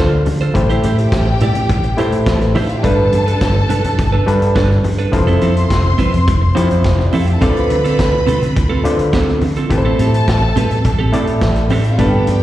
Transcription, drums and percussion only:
0.26 open hi-hat medium
0.26 muted conga soft
0.26 high conga medium
0.40 closed hi-hat soft
0.55 kick medium
0.55 closed hi-hat medium
0.55 low conga medium
0.70 closed hi-hat soft
0.83 closed hi-hat medium
0.83 muted conga soft
0.83 high conga medium
0.98 closed hi-hat soft
1.12 kick loud
1.12 snare loud
1.12 closed hi-hat medium
1.12 muted conga soft
1.26 high conga medium
1.40 closed hi-hat medium
1.40 muted conga soft
1.40 low conga medium
1.55 closed hi-hat soft
1.55 high conga medium
1.69 kick loud
1.69 closed hi-hat medium
1.69 low conga medium
1.83 closed hi-hat soft
1.98 closed hi-hat medium
1.98 muted conga soft
2.12 closed hi-hat soft
2.26 kick loud
2.26 snare loud
2.26 closed hi-hat medium
2.26 muted conga soft
2.41 snare soft
2.41 closed hi-hat soft
2.55 open hi-hat medium
2.55 muted conga soft
2.55 high conga medium
2.69 closed hi-hat soft
2.84 kick loud
2.84 closed hi-hat medium
2.84 muted conga soft
2.84 low conga medium
3.12 closed hi-hat medium
3.12 muted conga soft
3.12 high conga medium
3.27 closed hi-hat soft
3.41 kick loud
3.41 snare loud
3.41 closed hi-hat medium
3.54 high conga medium
3.69 closed hi-hat medium
3.69 muted conga soft
3.69 low conga medium
3.84 closed hi-hat soft
3.84 high conga medium
3.98 kick loud
3.98 closed hi-hat medium
3.98 low conga medium
4.28 closed hi-hat medium
4.42 closed hi-hat soft
4.56 kick loud
4.56 snare loud
4.56 closed hi-hat medium
4.71 snare soft
4.84 open hi-hat medium
4.84 muted conga soft
4.84 high conga medium
4.99 closed hi-hat soft
5.13 kick medium
5.13 closed hi-hat medium
5.13 muted conga soft
5.13 low conga medium
5.27 closed hi-hat soft
5.41 closed hi-hat medium
5.41 muted conga soft
5.41 high conga medium
5.57 closed hi-hat soft
5.70 kick medium
5.70 snare loud
5.70 closed hi-hat medium
5.83 high conga medium
5.99 kick medium
5.99 closed hi-hat medium
5.99 muted conga soft
5.99 low conga medium
6.13 closed hi-hat soft
6.13 high conga medium
6.27 kick loud
6.27 closed hi-hat medium
6.27 low conga medium
6.57 closed hi-hat medium
6.71 closed hi-hat soft
6.84 kick loud
6.84 snare loud
6.84 closed hi-hat medium
6.84 muted conga soft
6.99 snare soft
6.99 high conga medium
7.13 open hi-hat medium
7.13 muted conga soft
7.13 high conga medium
7.27 closed hi-hat soft
7.41 kick loud
7.41 closed hi-hat medium
7.41 muted conga soft
7.41 low conga medium
7.56 closed hi-hat soft
7.70 closed hi-hat medium
7.70 high conga medium
7.85 closed hi-hat soft
7.99 kick loud
7.99 snare loud
7.99 closed hi-hat medium
7.99 muted conga soft
8.12 high conga medium
8.27 closed hi-hat medium
8.27 muted conga soft
8.27 low conga medium
8.42 closed hi-hat soft
8.42 high conga medium
8.56 kick loud
8.56 closed hi-hat medium
8.56 low conga medium
8.85 closed hi-hat medium
8.85 muted conga soft
8.99 closed hi-hat soft
9.13 kick loud
9.13 snare loud
9.13 closed hi-hat medium
9.13 muted conga soft
9.28 snare soft
9.41 open hi-hat medium
9.41 muted conga soft
9.41 high conga medium
9.56 closed hi-hat soft
9.70 kick medium
9.70 closed hi-hat medium
9.70 muted conga soft
9.70 low conga medium
9.99 closed hi-hat medium
9.99 muted conga soft
9.99 high conga medium
10.14 closed hi-hat soft
10.28 kick medium
10.28 snare loud
10.28 closed hi-hat medium
10.28 muted conga soft
10.41 high conga medium
10.56 closed hi-hat medium
10.56 muted conga soft
10.56 low conga medium
10.71 closed hi-hat soft
10.71 high conga medium
10.85 kick medium
10.85 closed hi-hat medium
10.85 muted conga soft
10.85 low conga medium
11.13 closed hi-hat medium
11.13 muted conga soft
11.27 closed hi-hat soft
11.41 kick loud
11.41 snare loud
11.41 closed hi-hat medium
11.41 muted conga soft
11.56 snare soft
11.56 closed hi-hat soft
11.70 open hi-hat medium
11.70 muted conga soft
11.70 high conga medium
11.84 closed hi-hat soft
11.98 kick medium
11.98 closed hi-hat medium
11.98 low conga medium
12.27 closed hi-hat medium
12.27 muted conga soft
12.27 high conga medium

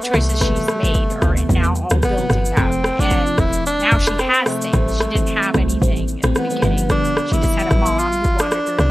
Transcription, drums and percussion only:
0.02 shaker medium
0.14 cross-stick medium
0.14 shaker medium
0.29 shaker medium
0.41 kick loud
0.41 cross-stick medium
0.41 shaker medium
0.56 shaker medium
0.68 cross-stick medium
0.68 shaker soft
0.83 kick medium
0.83 shaker medium
0.94 kick loud
0.94 shaker medium
1.10 shaker medium
1.22 kick loud
1.22 cross-stick medium
1.22 shaker medium
1.37 shaker loud
1.49 kick medium
1.49 shaker medium
1.63 shaker soft
1.75 shaker medium
1.90 cross-stick loud
1.90 shaker medium
2.03 kick medium
2.03 cross-stick medium
2.03 shaker medium
2.17 shaker medium
2.30 cross-stick medium
2.30 shaker medium
2.45 shaker medium
2.57 kick loud
2.57 cross-stick loud
2.57 shaker medium
2.72 shaker medium
2.84 cross-stick loud
2.84 shaker soft
2.99 kick medium
2.99 shaker medium
3.10 kick medium
3.10 shaker medium
3.26 shaker soft
3.38 kick loud
3.38 cross-stick medium
3.38 shaker medium
3.53 shaker loud
3.66 shaker medium
3.80 shaker soft
3.92 kick medium
3.92 shaker soft
4.06 cross-stick loud
4.06 shaker medium
4.19 cross-stick medium
4.19 shaker medium
4.34 shaker medium
4.46 cross-stick medium
4.46 shaker medium
4.62 shaker medium
4.73 kick loud
4.73 cross-stick loud
4.73 shaker medium
4.88 shaker medium
5.01 cross-stick medium
5.01 shaker soft
5.15 kick medium
5.15 shaker medium
5.27 shaker medium
5.43 shaker medium
5.54 kick medium
5.54 cross-stick medium
5.54 shaker medium
5.70 shaker loud
5.82 kick medium
5.82 shaker medium
5.96 shaker soft
6.08 shaker soft
6.23 cross-stick loud
6.23 shaker medium
6.35 cross-stick medium
6.35 shaker medium
6.50 shaker medium
6.62 cross-stick medium
6.62 shaker medium
6.78 shaker medium
6.90 kick loud
6.90 cross-stick medium
6.90 shaker medium
7.05 shaker medium
7.17 cross-stick medium
7.17 shaker soft
7.32 kick medium
7.32 shaker medium
7.43 kick medium
7.43 shaker medium
7.59 shaker medium
7.71 kick loud
7.71 cross-stick medium
7.71 shaker medium
7.86 shaker loud
7.99 shaker medium
8.12 shaker medium
8.24 kick medium
8.24 shaker soft
8.39 cross-stick loud
8.39 shaker medium
8.51 cross-stick medium
8.51 shaker medium
8.66 shaker medium
8.79 cross-stick medium
8.79 shaker medium

